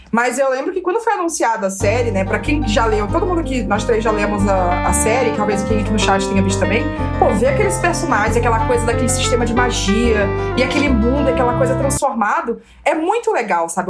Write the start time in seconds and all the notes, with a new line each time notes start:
1.80 G1 G2 F3 A#3 D4 F4 A#4 D5 G5
1.96 A#4 D5 G5
2.12 F3 A#3 D4, muted cavaquinho stroke
2.26 A#4 D5 G5
2.45 G1 D3 F3 A#3 D4
2.62 A#4 D5 G5
2.76 F4 A#4 D5 G5
2.92 A#4 D5 G5
3.09 G1 G2 D#3 A#3 C4 D#4 A#4 C5 D#5
3.26 A#4 C5 D#5
3.42 D#3 A#3 C4, muted cavaquinho stroke
3.74 G1 G2 D#3 A#3 C4 D#4 A#4 C5 D#5
3.93 A#4 C5 D#5
4.06 D#4 A#4 C5 D#5
4.22 F3 A#3 D4 A#4 C5 D#5
4.39 G1 G2 D4 F4 A#4 D5 G5
4.56 A#4 D5 G5
4.71 D4, muted cavaquinho stroke
4.86 D2 F3 A#3 D4 A#4 D5 G5
5.04 G1 D3 F4 A#4 D5 G5
5.20 F3 A#3 D4 A#4 D5 G5
5.36 C4
5.51 D2 A#4 D5 G5
5.69 G1 G2 D#3 A#3 C4 D#4 A#4 C5 D#5
5.85 A3 A#4 C5 D#5
5.99 G3 D#4 A#4 C5 D#5
6.15 G1 D#3 A#3 C4, muted cavaquinho stroke
6.34 G1 G2
6.49 A#4 C5 D#5
6.64 D#3 A#3 C4 D#4 A#4 C5 D#5
6.79 A#4 C5 D#5
6.96 F1 F2 D#3 A3 C4 D4 F4 A4 C5 D#5
7.13 A4 C5 D#5
7.29 D#3 A3 C4 D4, muted cavaquinho stroke
7.45 C2 C4 A4 C5 D#5
7.62 F1 C3 D#3 A3 C4 F4 A4 C5 D#5
7.80 A4 C5 D#5
7.93 D4
8.09 F1 A4 C5 D#5
8.27 F#1 F#3 C4 D4 A4 C5 F#5
8.43 A4 C5 F#5
8.58 D4 A4 C5 F#5
8.74 F#1, muted cavaquinho stroke
8.92 F#1 F#3 C4 D4 A4
9.08 A4 C5 F#5
9.24 D4 A4 C5 F#5
9.39 F3 B3 D4 A4 C5 F#5
9.56 G1 G2 D4 G4 B4 F5
9.73 G4 B4 F5
9.87 G4, muted cavaquinho stroke
10.03 D2 F3 B3 D4 G4 B4 F5
10.21 G1 D3 D4 G4 B4 F5
10.38 G4 B4 F5
10.52 F3 B3 D4 F4
10.68 G2 G4 B4 F5
10.85 C2 C3 G3 A#3 E4 A#4 C5 E5
11.02 A#4 C5 E5
11.16 E4 A#4 C5 E5
11.32 C2 G3 A#3 E4, muted cavaquinho stroke
11.51 C2 G2
11.65 A#4 C5 E5
11.80 G3 A#3 D4 E4 A#4 C5 E5